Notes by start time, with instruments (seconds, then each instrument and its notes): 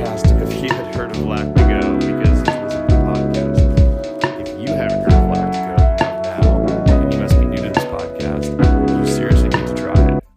Already playing: felt piano F#3 C#4 E4 G#4 A4, vibraphone F#4
0.06 closed hi-hat
0.24 tuba A1, kick, closed hi-hat
0.51 closed hi-hat
0.68 cross-stick, closed hi-hat
0.93 closed hi-hat
1.13 tuba D2, closed hi-hat
1.37 closed hi-hat
1.55 tuba C#2, felt piano C#3 B3 D#4 E4 F#4, kick, closed hi-hat
1.82 closed hi-hat
2.01 closed hi-hat
2.25 tuba B1, kick, closed hi-hat
2.45 vibraphone D#5, cross-stick, closed hi-hat
2.70 tuba C#2, closed hi-hat
2.88 tuba C#2, felt piano C#3 B3 D#4 E4 F#4, kick, closed hi-hat
3.15 closed hi-hat
3.34 vibraphone C#5, closed hi-hat
3.58 kick, closed hi-hat
3.77 kick, closed hi-hat
4.04 closed hi-hat
4.21 cross-stick, closed hi-hat
4.46 closed hi-hat
4.66 tuba G1, vibraphone E5, closed hi-hat
4.89 closed hi-hat
5.07 tuba F#1, felt piano F#3 C#4 E4, kick, closed hi-hat
5.11 felt piano A4, vibraphone F#5
5.35 closed hi-hat
5.54 closed hi-hat
5.78 vibraphone E5, kick, closed hi-hat
5.98 cross-stick, closed hi-hat
6.24 closed hi-hat
6.38 tuba A1, felt piano F#3 C#4 E4 A4, kick
6.43 closed hi-hat
6.63 felt piano F#3 C#4 E4
6.67 felt piano F#4, vibraphone D#5, closed hi-hat
6.86 tuba C#2, felt piano C#3 B3 E4, vibraphone C#5, kick, cross-stick, closed hi-hat
6.91 felt piano D#5
7.12 closed hi-hat
7.31 tuba B1, kick, closed hi-hat
7.57 closed hi-hat
7.74 vibraphone B4, cross-stick, closed hi-hat
7.99 closed hi-hat
8.19 tuba D2, closed hi-hat
8.43 closed hi-hat
8.59 felt piano C#3 B3 D#4 E4, kick
8.63 tuba C#2, felt piano F#4, vibraphone G#4, closed hi-hat
8.88 closed hi-hat
9.07 vibraphone B4, closed hi-hat
9.31 tuba B1, kick, closed hi-hat
9.52 cross-stick, closed hi-hat
9.77 closed hi-hat
9.94 tuba C#2, felt piano C#3 B3 D#4 E4, kick, closed hi-hat
9.98 felt piano F#4